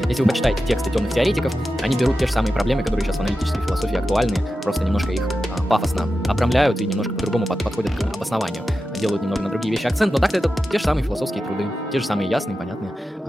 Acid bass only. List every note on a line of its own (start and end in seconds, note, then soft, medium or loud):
0.03 0.14 B3 medium
0.30 0.43 A#3 medium
0.44 0.50 E3 medium
0.57 0.70 B2 medium
0.71 0.82 B3 medium
0.98 1.11 A#3 medium
1.11 1.18 E3 medium
1.25 1.38 B2 medium
1.38 1.49 E3 medium
1.52 1.63 B2 medium
1.65 1.78 E4 loud
1.79 1.90 A#3 loud
1.92 2.03 B3 medium
2.06 2.19 E4 medium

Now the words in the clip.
Если вы почитаете тексты темных теоретиков, они берут те же самые проблемы, которые сейчас в аналитической философии актуальны, просто немножко их а, пафосно обрамляют и немножко по-другому под, подходят к обоснованию, делают немного на другие вещи акцент, но так-то это те же самые философские труды, те же самые ясные, понятные.